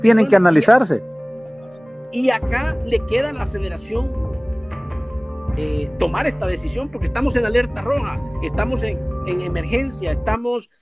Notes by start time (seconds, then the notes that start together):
Already playing: D3 A#3 G4 A#4 C5
0.04 D#5
0.13 D5
0.32 D#5
0.52 D5
0.90 C5
1.19 D5
1.38 D5
1.58 D#5
1.66 D5
1.86 C5
2.42 D2 C3 D3 G3 C4 G4 A4 C5, kick, closed hi-hat
2.61 D3, closed hi-hat
2.72 D2 D5, kick
2.80 closed hi-hat
2.91 D5
3.00 D6, closed hi-hat
3.10 D3 D#5
3.19 D5, clap, closed hi-hat
3.38 D2 D#5, kick
3.57 D5, closed hi-hat
3.76 closed hi-hat
3.95 D2 C5, kick, closed hi-hat
4.14 A2 C6, closed hi-hat
4.24 D2 D5, kick
4.33 closed hi-hat
4.44 D5
4.53 closed hi-hat
4.63 D#5
4.72 D3 D5 D6, clap, closed hi-hat
4.82 D2
4.91 D2 C5 C6, kick, clap, closed hi-hat
5.10 C6, closed hi-hat
5.29 D6
5.48 G1 D2 A#2 G3 A#3 A#4 C5, kick, closed hi-hat
5.67 G2, closed hi-hat
5.77 G1 D5, kick
5.86 closed hi-hat
5.96 D5
6.05 C6, closed hi-hat
6.15 D#5
6.24 D5, clap, closed hi-hat
6.43 G1 D#5, kick
6.63 D5, closed hi-hat
6.82 closed hi-hat
7.01 G1 C5, kick, closed hi-hat
7.20 A#5, closed hi-hat
7.30 G1 D5, kick, closed hi-hat
7.39 closed hi-hat
7.49 D5
7.58 closed hi-hat
7.69 G2 D#5
7.77 D5 C6, clap, closed hi-hat
7.97 G1 C5 A#5, kick, clap, closed hi-hat
8.03 clap, closed hi-hat
8.09 closed hi-hat
8.16 G1 A#5, kick, closed hi-hat
8.35 D3 C6, open hi-hat
8.49 D3
8.53 D2 C3 G3 C4 A4 C5, kick, closed hi-hat
8.58 G4
8.73 D3, closed hi-hat
8.83 D2 D5, kick
8.92 closed hi-hat
9.02 D5
9.11 D6, closed hi-hat
9.21 D3 D#5
9.30 D5, clap, closed hi-hat
9.49 D2 D#5, kick
9.68 D5, closed hi-hat
9.88 closed hi-hat
10.06 D2 C5, kick, closed hi-hat
10.26 A2 C6, closed hi-hat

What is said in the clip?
tienen que analizarse. Y, acá le queda a la federación eh, tomar esta decisión porque estamos en alerta roja, estamos en, en emergencia, estamos